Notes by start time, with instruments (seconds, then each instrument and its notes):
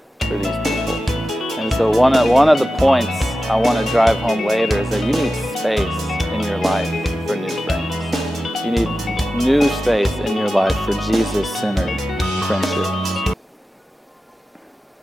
0.21 picked electric bass A1, clean electric guitar A2 C#4 C#5, kick, closed hi-hat
0.43 clean electric guitar B3 E5, closed hi-hat
0.65 clean electric guitar C#4 A4, snare, closed hi-hat
0.78 clean electric guitar E5
0.87 clean electric guitar E3 C#5, snare, closed hi-hat
0.98 clean electric guitar A4
1.08 picked electric bass A1, clean electric guitar B3 B4, kick, closed hi-hat
1.29 clean electric guitar E2 E4 G#4, closed hi-hat
1.41 clean electric guitar F#4
1.50 clean electric guitar C#4 A4, closed hi-hat
1.61 clean electric guitar C#5
1.71 picked electric bass A1, clean electric guitar A2 C#4 E5, kick, closed hi-hat
1.82 clean electric guitar C#5
1.93 clean electric guitar B3 B4, closed hi-hat
2.04 clean electric guitar D#5
2.14 clean electric guitar C#4 C#5, snare, closed hi-hat
2.26 clean electric guitar B4
2.35 clean electric guitar E3 A4, closed hi-hat
2.46 clean electric guitar B4
2.55 clean electric guitar B3 F#5, closed hi-hat
2.78 clean electric guitar E2 E4 D#5, picked electric bass F#2, kick, closed hi-hat
2.88 clean electric guitar C#5
2.99 clean electric guitar B3 B4, closed hi-hat
3.08 clean electric guitar C#4 F#4
3.21 picked electric bass B1, clean electric guitar B2 C#4 B4, kick, closed hi-hat
3.42 clean electric guitar A3 D#5, closed hi-hat
3.64 clean electric guitar B3 A4, snare, closed hi-hat
3.75 clean electric guitar C#4 D#5
3.86 clean electric guitar D#3 C#5, snare, closed hi-hat
3.97 clean electric guitar A4
4.06 picked electric bass B1, clean electric guitar A3 B4, kick, closed hi-hat
4.28 clean electric guitar F#2 F#4 G#4, closed hi-hat
4.39 clean electric guitar F#4
4.49 clean electric guitar C#4 A4, closed hi-hat
4.59 clean electric guitar C#5
4.70 picked electric bass B1, clean electric guitar B2 C#4 D#5, kick, closed hi-hat
4.82 clean electric guitar C#5
4.91 clean electric guitar A3 B4, snare, closed hi-hat
5.03 clean electric guitar D#5
5.13 clean electric guitar C#4 C#5, snare, closed hi-hat
5.24 clean electric guitar B4
5.33 clean electric guitar D#3 A4, closed hi-hat
5.44 clean electric guitar B4
5.55 clean electric guitar F#5, closed hi-hat
5.60 clean electric guitar A3
5.77 picked electric bass D#2, clean electric guitar F#2 F#4 D#5, kick, closed hi-hat
5.87 clean electric guitar C#5
5.97 clean electric guitar C#4 B4, closed hi-hat
6.09 clean electric guitar F#4
6.20 picked electric bass E2, clean electric guitar E2 D#4 B4, kick, closed hi-hat
6.40 clean electric guitar D#5, closed hi-hat
6.45 clean electric guitar G#3
6.62 clean electric guitar G#4, snare, closed hi-hat
6.66 clean electric guitar D#4
6.73 clean electric guitar D#5
6.83 clean electric guitar E3 B4, closed hi-hat
6.93 clean electric guitar G#4
7.04 picked electric bass E2, clean electric guitar G#3 B4, kick, closed hi-hat
7.26 clean electric guitar B2 G#4, closed hi-hat
7.36 clean electric guitar F#4
7.48 clean electric guitar D#4 G#4, snare, closed hi-hat
7.58 clean electric guitar B4
7.69 picked electric bass E2, clean electric guitar E2 D#4 E5, kick, closed hi-hat
7.79 clean electric guitar C#5
7.90 clean electric guitar G#3 B4, closed hi-hat
8.01 clean electric guitar D#5
8.12 clean electric guitar D#4 C#5, snare, closed hi-hat
8.24 clean electric guitar B4
8.34 clean electric guitar E3 A4, closed hi-hat
8.45 clean electric guitar B4
8.55 clean electric guitar F#5, closed hi-hat
8.75 picked electric bass A1, clean electric guitar E2 D#5, kick, closed hi-hat
8.86 clean electric guitar C#5
8.96 clean electric guitar F#2 B4, closed hi-hat
9.07 clean electric guitar F#4
9.17 picked electric bass G#1, clean electric guitar G#2 F#4 B4, kick, closed hi-hat
9.39 clean electric guitar D#5, closed hi-hat
9.44 clean electric guitar D#4
9.60 clean electric guitar F#4 G#4, snare, closed hi-hat
9.71 clean electric guitar D#5
9.83 clean electric guitar B3 B4, closed hi-hat
9.94 clean electric guitar G#4
10.03 picked electric bass G#1, clean electric guitar D#4 B4, kick, closed hi-hat
10.26 clean electric guitar G#2 F#4 G#4, closed hi-hat
10.36 clean electric guitar F#4
10.46 clean electric guitar G#4, closed hi-hat
10.51 clean electric guitar F#4
10.57 clean electric guitar B4
10.67 picked electric bass G#1, clean electric guitar G#2 D#5, kick, closed hi-hat
10.72 clean electric guitar F#4
10.76 clean electric guitar C#5
10.88 clean electric guitar B4, closed hi-hat
10.94 clean electric guitar D#4
10.98 clean electric guitar D#5
11.09 clean electric guitar C#5, closed hi-hat
11.14 clean electric guitar F#4, snare
11.20 clean electric guitar B4
11.31 clean electric guitar A4, closed hi-hat
11.36 clean electric guitar B3
11.43 clean electric guitar B4
11.55 clean electric guitar B2 F#5, closed hi-hat
11.76 picked electric bass C#2, clean electric guitar A2 D#5, kick, closed hi-hat
11.88 clean electric guitar C#5
11.98 clean electric guitar G#2 B4, closed hi-hat
12.09 clean electric guitar F#4
12.17 clean electric guitar F#2 F#4, picked electric bass F#2, kick, crash
12.22 glockenspiel D#6
12.38 picked electric bass F#2, clean electric guitar F#3 A4, glockenspiel C#6
12.42 closed hi-hat
12.50 clean electric guitar G#4
12.60 clean electric guitar A3 A4, snare, closed hi-hat
12.73 clean electric guitar C#5
12.78 glockenspiel D#6
12.82 clean electric guitar C#4 E5, glockenspiel C#6, closed hi-hat
12.94 clean electric guitar D#5
13.04 clean electric guitar E4, closed hi-hat
13.16 clean electric guitar C#5
13.24 picked electric bass F#2, clean electric guitar A3 A4, kick, closed hi-hat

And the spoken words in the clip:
for these people. And so, one of, one of the points I want to drive home later is that you need space in your life for new friends. You need new space in your life for Jesus centered friendships.